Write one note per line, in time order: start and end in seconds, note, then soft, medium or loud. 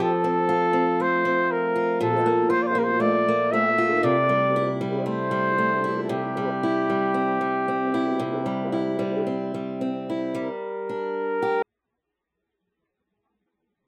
0.00 3.49 F3 medium
0.00 0.24 C4 medium
0.00 0.11 E4 soft
0.00 0.10 G4 medium
0.00 1.03 A4 medium
0.24 0.72 C4 soft
0.49 1.75 F4 medium
0.73 1.24 C4 medium
1.00 2.04 A3 soft
1.00 1.53 C5 medium
1.25 2.10 C4 soft
1.51 2.01 A#4 medium
1.76 2.49 F4 medium
2.01 4.03 A#2 medium
2.01 2.51 A4 medium
2.26 2.74 A#3 soft
2.50 3.77 F4 medium
2.50 2.64 C5 medium
2.62 2.80 C5 medium
2.62 2.68 D5 medium
2.75 3.27 A#3 medium
2.75 2.85 A#4 medium
2.83 3.02 C5 medium
3.00 3.53 A3 soft
3.00 3.53 D5 medium
3.28 4.16 A#3 soft
3.52 4.32 A3 medium
3.52 4.05 E5 medium
3.78 4.15 F4 medium
4.03 6.08 C3 medium
4.03 4.81 D5 medium
4.29 4.80 G3 medium
4.56 5.84 E4 medium
4.81 5.31 G3 medium
5.06 5.57 A3 medium
5.06 5.99 C5 medium
5.31 6.37 G3 soft
5.58 6.21 A3 soft
5.84 6.63 E4 medium
6.03 6.11 A4 soft
6.09 8.18 C3 medium
6.09 9.30 G4 medium
6.37 6.89 G3 soft
6.63 7.93 E4 medium
6.90 7.40 G3 soft
7.14 7.67 C4 soft
7.41 8.45 G3 soft
7.68 9.25 C4 soft
7.94 8.71 E4 medium
8.19 10.47 C3 medium
8.46 8.98 G3 soft
8.72 10.08 E4 soft
8.99 9.54 G3 soft
9.27 9.80 C4 soft
9.54 10.35 G3 soft
9.81 10.47 C4 soft
10.10 10.47 E4 soft
10.35 11.62 G3 medium
10.35 11.62 A#4 medium
10.89 11.62 D4 soft
11.42 11.62 G4 medium